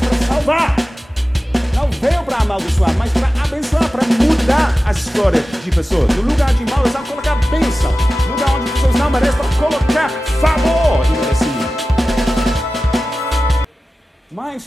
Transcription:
0.02 A1, snare, closed hi-hat
0.12 snare, closed hi-hat
0.20 snare, closed hi-hat
0.31 snare, closed hi-hat
0.40 B1, kick, closed hi-hat
0.58 snare, closed hi-hat
0.68 kick
0.78 snare, closed hi-hat
0.97 closed hi-hat
1.16 B1, closed hi-hat
1.35 kick, closed hi-hat
1.54 snare, closed hi-hat
1.63 snare
1.73 F#1, kick, closed hi-hat
1.83 kick
1.92 B1, kick, closed hi-hat
2.02 snare
2.10 kick, closed hi-hat
2.29 snare, closed hi-hat
2.40 kick, closed hi-hat
2.59 snare, closed hi-hat
2.68 D2, closed hi-hat
2.78 kick
2.87 E2, snare, closed hi-hat
2.97 kick
3.06 B1, snare, closed hi-hat
3.15 snare, closed hi-hat
3.25 kick
3.35 snare, closed hi-hat
3.44 B1, kick, closed hi-hat
3.63 snare, closed hi-hat
3.72 kick
3.81 snare, closed hi-hat
4.00 snare, closed hi-hat
4.10 snare, closed hi-hat
4.20 B1, snare, closed hi-hat
4.29 snare, closed hi-hat
4.38 snare, closed hi-hat
4.49 snare, closed hi-hat
4.57 snare, closed hi-hat
4.68 snare
4.76 F#1, kick, closed hi-hat
4.87 kick
4.96 B1, kick, closed hi-hat
5.06 snare
5.14 snare, closed hi-hat
5.24 kick
5.34 snare, open hi-hat
5.53 snare, closed hi-hat
5.72 D2, kick, closed hi-hat
5.90 A1, snare, closed hi-hat
6.01 F#1, kick
6.09 snare, closed hi-hat
6.28 B1, snare
6.38 kick, closed hi-hat
6.47 A1 C4 G4 A4 B4 E5 E6, kick, closed hi-hat
6.67 snare, closed hi-hat
6.76 kick
6.85 snare, closed hi-hat
7.05 closed hi-hat
7.23 A1, closed hi-hat
7.42 kick, closed hi-hat
7.62 snare, closed hi-hat
7.71 snare
7.80 E1, kick, closed hi-hat
7.90 kick
7.99 A1, kick, closed hi-hat
8.09 snare
8.19 kick, closed hi-hat
8.37 snare, closed hi-hat
8.46 kick, closed hi-hat
8.66 snare, closed hi-hat
8.75 C2, closed hi-hat
8.85 kick
8.94 D2, snare, closed hi-hat
9.04 kick
9.13 A1, snare, closed hi-hat
9.23 snare, closed hi-hat
9.33 kick
9.42 snare, closed hi-hat
9.51 A1 C5, kick, closed hi-hat
9.70 snare, closed hi-hat
9.81 kick
9.89 snare, closed hi-hat
10.08 closed hi-hat
10.26 A1, closed hi-hat
10.46 kick, closed hi-hat
10.57 snare
10.65 snare, closed hi-hat
10.75 snare
10.84 E1, kick, closed hi-hat
10.95 kick
11.03 A1, kick, closed hi-hat
11.13 snare
11.22 snare, closed hi-hat
11.32 kick
11.41 snare, open hi-hat
11.60 snare, closed hi-hat
11.78 closed hi-hat
11.90 kick
11.98 C2, snare, closed hi-hat
12.08 E1, snare, closed hi-hat
12.17 snare, closed hi-hat
12.27 snare, closed hi-hat
12.36 G1, snare, closed hi-hat
12.46 snare, closed hi-hat
12.55 B1 C#4 D4 B4, kick, closed hi-hat
12.74 snare, closed hi-hat
12.84 kick
12.93 snare, closed hi-hat
13.12 closed hi-hat
13.31 B1, closed hi-hat
13.50 kick, closed hi-hat

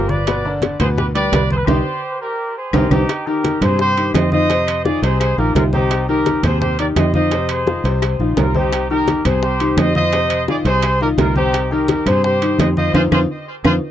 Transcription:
Already playing: G1 F3 F4 F5
0.09 B4 D5, high bongo, high conga
0.27 B2 B3 B4, high bongo, high conga, high timbale, claves
0.45 D3 D4 D5, high conga
0.62 high bongo, high conga, high timbale, low timbale
0.80 D2 B2 B3 G#4 B4 C5, high conga, low conga, high timbale, claves
0.98 G4 B4, high bongo, high conga, low conga
1.15 G3 G4 B4 D5 G5, high conga, high timbale
1.32 C2 B3 B4 B5, high bongo, low bongo, high conga, high timbale, low timbale, claves
1.50 G#4 C5, high conga
1.58 B4
1.66 C2 C4 D#4 G4 C5, low bongo, high conga, high timbale, claves
2.22 G4 A#4
2.58 G#4 C5
2.73 C2 C4 D#4 G4 A#4, low bongo, high conga, high timbale, claves
2.91 C2 C4 D#4 G4, low bongo, high conga, high timbale, claves
3.09 high bongo, high conga, high timbale, claves
3.27 D#3 D#4 G4 A#4, high conga
3.44 high bongo, high conga, high timbale, low timbale
3.61 G2 C3 C4 G#4 C5, high conga, low conga, high timbale, claves
3.79 G4 C5, high bongo, high conga
3.97 D#3 D#4 G4, high conga, high timbale
4.14 F2 C5 D#5, high bongo, low bongo, high conga, high timbale, low timbale, claves
4.32 D#3 D#4 F4 C5 D#5, high conga
4.50 C3 C4 C5, high bongo, high conga, high timbale
4.67 high conga, high timbale, claves
4.85 D#3 D#4 F4 G#4 D5, high bongo, high conga, low timbale
5.02 C2 C3 C4 G#4 C5, high bongo, high timbale
5.20 G#4 C5, high bongo, high conga, high timbale, claves
5.38 A#1 D#3 D#4 F4 G4 A#4, high bongo, high conga
5.55 C2 F4 A#4, high bongo, low bongo, high conga, high timbale, low timbale
5.73 C3 C4 D#4 G4 C5, high bongo, high conga
5.91 high bongo, high timbale, claves
6.08 D#3 D#4 G4 A#4, high conga
6.26 high bongo, high conga, high timbale, low timbale
6.43 D#2 C3 C4 G#4 C5, high conga, low conga, high timbale, claves
6.61 G4 C5, high bongo, high conga, low conga
6.79 D#3 D#4 G4 A#4 D5, high conga, high timbale
6.96 F2 C5 D#5, high bongo, low bongo, high conga, high timbale, low timbale, claves
7.14 D#3 D#4 F4 C5 D#5, high conga
7.31 C3 C4 C5, high bongo, high conga, high timbale
7.49 G#4 C5, high conga, high timbale, claves
7.67 D#3 D#4 F4, high bongo, high conga, low timbale
7.84 C2 C3 C4 C5, high bongo, high conga, high timbale
8.02 high bongo, high conga, high timbale, claves
8.19 A#1 D#3 D#4 F4, high bongo, high conga
8.37 C2 F4 A#4, high bongo, low bongo, high conga, high timbale, low timbale
8.55 C3 C4 D#4 G4 C5, high bongo, high conga
8.72 high bongo, high conga, high timbale, claves
8.90 D#3 D#4 G4 A#4, high conga
9.08 high bongo, high conga, high timbale, low timbale
9.25 C2 C3 C4 G#4 C5, high conga, low conga, high timbale, claves
9.43 G4 C5, high bongo, high conga
9.60 D#3 D#4 G4, high conga, high timbale
9.77 F2 C5 D#5, high bongo, low bongo, high conga, high timbale, low timbale, claves
9.95 D#3 D#4 F4 C5 D#5, high conga
10.13 C3 C4 C5, high bongo, high conga, high timbale
10.30 high conga, high timbale, claves
10.48 D#3 D#4 F4 G#4 D5, high bongo, high conga, low timbale
10.65 C2 C3 C4 G#4 C5, high bongo, high conga, high timbale
10.82 high bongo, high conga, high timbale, claves
11.00 D#3 D#4 F4 G4 A#4, high bongo, high conga
11.18 C2 F4 A#4, high bongo, low bongo, high conga, high timbale, low timbale
11.36 C3 C4 D#4 G4 C5, high bongo, high conga
11.53 high bongo, high conga, high timbale, claves
11.71 D#3 D#4 G4 A#4, high conga
11.88 G4 A#4, high bongo, high conga, high timbale, low timbale
12.06 G2 C3 C4 G#4 C5, high conga, low conga, high timbale, claves
12.24 G4 C5, high bongo, high conga
12.42 D#3 D#4 G4, high conga, high timbale
12.58 F2 C5 D#5, high bongo, low bongo, high conga, high timbale, low timbale, claves
12.77 D#3 D#4 F4 C5 D#5, high conga
12.94 F2 C4 D#4 F4 G#4 C5, low bongo, high conga, high timbale, claves
13.11 F2 C4 D#4 F4 G#4 C5, low bongo, high conga, high timbale, claves
13.64 F2 C4 D#4 F4 G#4 C5, low bongo, high conga, high timbale, claves

